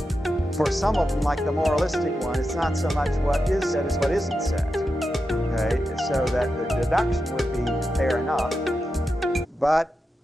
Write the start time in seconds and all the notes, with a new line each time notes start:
Already playing: F2 D#4
0.09 D#3 G#3 C4 F4 G#4 C5 F5, kick, closed hi-hat, shaker
0.25 F4, closed hi-hat, shaker
0.38 F2
0.51 D#3 G#3 C4, closed hi-hat, shaker
0.55 F4
0.66 G4, kick, snare, closed hi-hat, shaker
0.81 F1, closed hi-hat, shaker
0.94 F5
1.09 closed hi-hat, shaker
1.22 F2, kick, closed hi-hat, shaker
1.37 G#4, closed hi-hat, shaker
1.49 D#3 G#3 C4 F4
1.65 F2 D#5, closed hi-hat, shaker
1.78 kick, snare, closed hi-hat, shaker
1.94 F4, shaker
2.21 D#2, closed hi-hat, shaker
2.34 D#3 G#3 C4 F4 G4 D5, kick, closed hi-hat, shaker
2.49 snare, closed hi-hat, shaker
2.62 F2 F5
2.76 D#3 G#3 C4, closed hi-hat, shaker
2.80 F4
2.90 kick, snare, closed hi-hat, shaker
3.06 F1 G#4, closed hi-hat, shaker
3.33 D#5, closed hi-hat, shaker
3.46 F2, kick, closed hi-hat, shaker
3.62 F4, closed hi-hat, shaker
3.90 F2, closed hi-hat, shaker
4.02 G4, kick, snare, closed hi-hat, shaker
4.18 shaker
4.29 D#3 G#3 C4 F4 F5
4.46 D#2, closed hi-hat, shaker
4.58 D#3 G3 A#3 G4 A#4 G5, kick, closed hi-hat, shaker
4.74 G4, closed hi-hat, shaker
4.87 D#2
5.00 D#3 G3 A#3 D#5, closed hi-hat, shaker
5.04 G4
5.14 kick, snare, closed hi-hat, shaker
5.29 A#1 F4, closed hi-hat, shaker
5.58 closed hi-hat, shaker
5.71 D#2 G4, kick, closed hi-hat, shaker
5.86 closed hi-hat, shaker
5.97 D#3 G3 A#3 F5
6.01 G4
6.14 D#2, closed hi-hat, shaker
6.27 kick, snare, closed hi-hat, shaker
6.42 G4, shaker
6.70 A#1 D#5, closed hi-hat, shaker
6.82 D#3 G3 A#3 G4, kick, closed hi-hat, shaker
6.98 F4, snare, closed hi-hat, shaker
7.12 D#2
7.24 D#3 G3 A#3 G4, closed hi-hat, shaker
7.39 G4, kick, snare, closed hi-hat, shaker
7.54 A#1, closed hi-hat, shaker
7.67 F5
7.82 closed hi-hat, shaker
7.95 D#2, closed hi-hat, shaker
8.10 G4, closed hi-hat, shaker
8.39 D#2 D#5, closed hi-hat, shaker
8.51 snare, closed hi-hat, shaker
8.67 F4, shaker
8.78 D#3 G3 A#3 G4
8.94 D#2, closed hi-hat, shaker
9.07 D#3 G#3 C4 D#4 F4 G#4 C5 F5, kick, closed hi-hat, shaker
9.22 F4, closed hi-hat
9.35 F2, claves, shaker